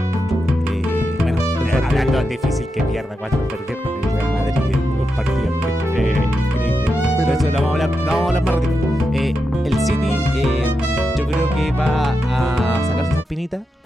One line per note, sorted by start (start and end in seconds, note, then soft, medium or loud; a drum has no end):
0.00 0.27 F#2 medium
0.00 0.45 B4 medium
0.13 0.42 A3 medium
0.13 0.43 A4 medium
0.13 0.43 A5 medium
0.13 high conga soft
0.13 high timbale medium
0.31 1.14 E2 medium
0.31 high conga soft
0.31 low timbale medium
0.48 0.78 B3 medium
0.48 0.78 B4 medium
0.48 0.78 B5 medium
0.48 high conga medium
0.48 high timbale medium
0.66 high conga soft
0.66 high timbale loud
0.84 1.13 A3 medium
0.84 1.13 A4 medium
0.84 1.17 A4 medium
0.84 1.14 A5 medium
0.84 high conga soft
0.84 high timbale medium
1.01 high conga medium
1.19 1.69 E2 medium
1.19 1.34 E3 medium
1.19 1.34 E4 medium
1.19 1.34 E5 medium
1.19 high conga soft
1.19 low conga medium
1.19 high timbale medium
1.36 1.51 B3 medium
1.36 1.52 B4 medium
1.36 1.53 D5 loud
1.36 1.52 B5 medium
1.36 high conga soft
1.36 low conga medium
1.36 high timbale medium
1.54 1.84 E4 medium
1.54 1.91 B4 loud
1.54 1.84 E5 medium
1.54 1.84 E6 medium
1.54 high conga soft
1.72 2.06 A1 medium
1.72 high conga medium
1.72 high timbale medium
1.72 low timbale medium
1.90 2.05 G3 medium
1.90 2.05 G4 medium
1.90 3.11 A4 medium
1.90 2.05 G5 medium
1.90 high conga medium
1.90 high timbale medium
2.08 2.22 A1 medium
2.08 2.19 G4 medium
2.08 2.19 A4 medium
2.08 2.19 C5 loud
2.08 high conga loud
2.08 high timbale loud
2.43 2.57 A1 medium
2.43 2.55 G4 medium
2.43 2.55 A4 medium
2.43 2.55 C5 loud
2.43 high conga loud
2.43 high timbale loud
2.79 2.92 A1 medium
2.79 2.91 G4 medium
2.79 2.91 A4 medium
2.79 2.91 C5 medium
2.79 high conga medium
2.79 high timbale loud
3.17 3.49 G4 medium
3.32 3.45 A1 medium
3.32 3.44 G4 loud
3.32 3.44 A4 medium
3.32 3.44 C5 medium
3.32 high conga loud
3.32 high timbale medium
3.50 3.67 A4 medium
3.50 high conga soft
3.50 high timbale medium
3.68 3.97 C4 medium
3.68 3.97 C5 medium
3.68 4.02 C5 medium
3.68 3.97 C6 medium
3.68 high conga soft
3.68 high timbale medium
3.85 4.04 F3 medium
3.85 high conga medium
4.03 4.53 A1 medium
4.03 4.32 A3 medium
4.03 4.33 A4 medium
4.03 4.54 F5 medium
4.03 4.33 A5 medium
4.03 high conga soft
4.03 low conga medium
4.03 high timbale medium
4.20 4.50 D3 medium
4.20 high conga soft
4.20 high timbale medium
4.38 4.68 C4 medium
4.38 4.68 C5 medium
4.38 4.68 C6 medium
4.38 high conga soft
4.56 5.39 C2 medium
4.56 4.66 D5 medium
4.56 high conga medium
4.56 high timbale medium
4.56 low timbale medium
4.73 5.03 F3 medium
4.73 4.88 C4 medium
4.73 4.88 C5 medium
4.73 5.09 C5 medium
4.73 4.89 C6 medium
4.73 high conga medium
4.73 high timbale loud
4.91 5.20 G3 medium
4.91 5.21 G4 medium
4.91 5.21 G5 medium
4.91 high conga soft
5.09 5.44 B4 medium
5.09 high conga soft
5.09 high timbale medium
5.26 5.46 G3 medium
5.26 5.56 C4 medium
5.26 5.57 C5 medium
5.26 5.57 C6 medium
5.26 high conga medium
5.26 high timbale medium
5.44 5.94 E2 loud
5.44 5.64 C5 medium
5.44 high conga soft
5.62 5.92 E3 medium
5.62 5.77 E4 medium
5.62 5.81 B4 loud
5.62 5.77 E5 medium
5.62 5.78 E6 medium
5.62 high conga soft
5.62 high timbale medium
5.80 6.10 G3 medium
5.80 6.10 G4 medium
5.80 5.99 A4 medium
5.80 6.10 G5 medium
5.80 high conga soft
5.80 high timbale medium
5.98 6.81 B1 medium
5.98 6.32 A4 medium
5.98 high conga soft
5.98 low timbale medium
6.15 6.25 E3 medium
6.15 6.46 A3 medium
6.15 6.46 A4 medium
6.15 6.46 A5 medium
6.15 high conga medium
6.15 high timbale medium
6.33 6.51 B4 loud
6.33 high conga soft
6.33 high timbale loud
6.51 6.81 B3 medium
6.51 6.81 B4 medium
6.51 6.88 D#5 loud
6.51 6.81 B5 medium
6.51 high conga soft
6.51 high timbale medium
6.68 6.87 F#3 medium
6.68 high conga medium
6.87 7.36 D#2 loud
6.87 7.16 A3 medium
6.87 7.17 A4 medium
6.87 7.37 F#5 loud
6.87 7.17 A5 medium
6.87 high conga soft
6.87 low conga medium
6.87 high timbale medium
7.04 7.34 D#3 medium
7.04 high conga soft
7.04 low conga medium
7.04 high timbale medium
7.23 7.52 B3 medium
7.23 7.52 B4 medium
7.23 7.52 B5 medium
7.23 high conga soft
7.40 8.23 E2 medium
7.40 7.59 D#5 loud
7.40 high conga medium
7.40 high timbale medium
7.57 7.87 F#3 medium
7.57 7.72 G#3 medium
7.57 7.73 G#4 medium
7.57 7.92 D5 medium
7.57 7.73 G#5 medium
7.57 high conga medium
7.57 high timbale medium
7.76 8.05 E3 medium
7.76 8.05 E4 medium
7.76 8.05 E5 medium
7.76 high conga soft
7.93 8.27 D5 medium
7.93 high conga soft
7.93 high timbale medium
8.11 8.30 G#3 medium
8.11 8.41 G#3 medium
8.11 8.41 G#4 medium
8.11 8.41 G#5 medium
8.11 high conga medium
8.11 high timbale medium
8.29 8.79 B1 medium
8.29 8.37 E5 medium
8.29 high conga soft
8.46 8.76 E3 medium
8.46 8.61 B3 medium
8.46 8.61 B4 medium
8.46 8.53 D5 medium
8.46 8.62 B5 medium
8.46 high conga soft
8.46 high timbale loud
8.58 8.65 C5 medium
8.64 8.94 E3 medium
8.64 8.94 E4 medium
8.64 9.00 B4 medium
8.64 8.94 E5 medium
8.64 high conga soft
8.64 high timbale medium
8.82 9.66 D2 medium
8.82 high conga soft
8.82 low timbale medium
9.00 9.10 E3 medium
9.00 9.29 A3 medium
9.00 9.30 A4 medium
9.00 9.29 A5 medium
9.00 high conga medium
9.00 high timbale medium
9.18 high conga soft
9.18 high timbale medium
9.36 9.65 C4 medium
9.36 9.65 C5 medium
9.36 9.65 C6 medium
9.36 high conga soft
9.36 high timbale medium
9.54 9.72 F3 medium
9.54 high conga medium
9.72 10.21 D2 loud
9.72 10.01 A3 medium
9.72 10.01 A4 medium
9.72 10.06 E5 loud
9.72 10.01 A5 medium
9.72 high conga soft
9.72 low conga medium
9.72 high timbale medium
9.90 10.19 D3 medium
9.90 high conga soft
9.90 low conga medium
9.90 high timbale medium
10.07 10.37 C4 medium
10.07 10.37 C5 medium
10.07 10.41 F5 loud
10.07 10.37 C6 medium
10.07 high conga soft
10.25 11.09 C#2 medium
10.25 high conga medium
10.25 high timbale medium
10.43 10.73 F3 medium
10.43 10.58 A#3 medium
10.43 10.58 A#4 medium
10.43 10.60 D5 medium
10.43 10.58 A#5 medium
10.43 high conga medium
10.43 high timbale medium
10.61 10.90 A#3 medium
10.61 10.91 E4 medium
10.61 10.70 D#5 loud
10.61 10.90 F#5 medium
10.61 high conga soft
10.79 11.13 E5 loud
10.79 high conga soft
10.79 high timbale medium
10.96 11.16 F#3 medium
10.96 11.26 A#3 medium
10.96 11.26 A#4 medium
10.96 11.27 A#5 medium
10.96 high conga medium
10.96 high timbale medium
11.14 11.65 C#2 medium
11.14 11.24 C#5 medium
11.14 high conga soft
11.32 11.62 E3 medium
11.32 11.47 C#4 medium
11.32 11.50 C5 loud
11.32 11.48 C#5 medium
11.32 11.48 C#6 medium
11.32 high conga soft
11.32 high timbale loud
11.50 11.80 F#3 medium
11.50 11.80 F#4 medium
11.50 11.69 A#4 medium
11.50 11.80 F#5 medium
11.50 high conga soft
11.50 high timbale medium
11.68 12.52 B1 medium
11.68 12.02 F#4 medium
11.68 high conga soft
11.85 11.95 E3 medium
11.85 12.15 A3 medium
11.85 12.15 A4 medium
11.85 12.15 A5 medium
11.85 high conga medium
11.85 high timbale medium
12.04 12.22 A4 medium
12.04 high conga soft
12.04 high timbale loud
12.22 12.51 B3 medium
12.22 12.58 B4 medium
12.22 12.52 B4 medium
12.22 12.52 B5 medium
12.22 high conga soft
12.22 high timbale medium
12.39 12.59 F3 medium
12.39 high conga medium
12.58 13.08 F2 medium
12.58 12.87 A3 medium
12.58 12.87 A4 medium
12.58 13.08 E5 loud
12.58 12.87 A5 medium
12.58 high conga soft
12.58 low conga medium
12.58 high timbale medium
12.75 13.05 D3 medium
12.75 high conga soft
12.75 high timbale medium
12.93 13.23 B3 medium
12.93 13.23 B4 medium
12.93 13.23 B5 medium
12.93 high conga soft
13.11 13.24 E2 medium
13.11 13.24 D5 loud
13.11 high conga medium
13.11 high timbale medium